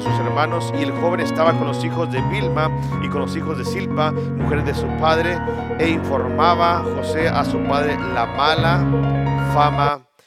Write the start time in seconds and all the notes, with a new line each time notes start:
0.06 A#2 A#5
0.28 A#3 C#5
0.51 A#5
0.74 C#4 C#5
0.97 A#3 A#5
1.21 C#4 C#5
1.45 B2 G#5
1.68 B3 B4
1.92 G#5
2.17 C#2 A#5
2.41 B3 B4
2.66 A#5
2.92 F#2 C#6
3.17 C#3 A#4
3.42 C#6
3.66 A#3 A#4
3.91 C#3 C#6
4.16 A#3 A#4
4.40 D#1 D#2
4.53 A#2
4.65 A#3
4.77 A#4
4.89 F#5
5.01 A#4
5.12 A#5
5.23 F#6
5.35 A#5
5.47 A#4
5.58 F#5
5.69 A#4
5.81 F#1 F#2
5.94 F#3
6.06 A#3
6.17 A#4
6.29 D#5
6.41 A#4
6.52 A#5
6.63 D#6
6.75 A#5
6.86 A#4
6.97 D#5
7.08 A#4
7.20 A#1
7.31 F2
7.42 C#4
7.54 A#4
7.65 F5
7.77 C#5
7.89 A#5
8.00 F6
8.12 A#5
8.23 C#5
8.35 F5
8.46 A#4
8.58 C#2
8.70 C#3
8.80 C#4
8.92 A#4
9.03 F5
9.15 C#5
9.26 A#5
9.38 F6
9.49 A#5
9.61 C#5
9.73 F5
9.84 A#4